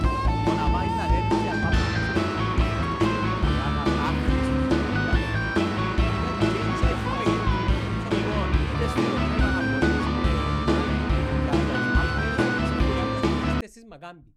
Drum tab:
CC |----------------|x---------------|----------------|----------------|
HH |o---o---o---o---|----o---o---o---|o---o---o---o---|o---o---o---o---|
SD |----o-------o-o-|----o-------o---|----o-------o---|----o-------o---|
FT |---------------o|----------------|----------------|----------------|
BD |o-o---o---o-----|o-------o-------|o-------o-------|o-------o-------|

CC |----------------|----------------|----------------|----------------|
HH |o---o---o---o---|o---o---o---o---|o---o---o---o---|o---o---o---o---|
SD |----o-------o---|----o-------o---|----o-------o---|----o-------o---|
FT |----------------|----------------|----------------|----------------|
BD |o-----o-o-------|o-------o-------|o-------o-------|o-------o-------|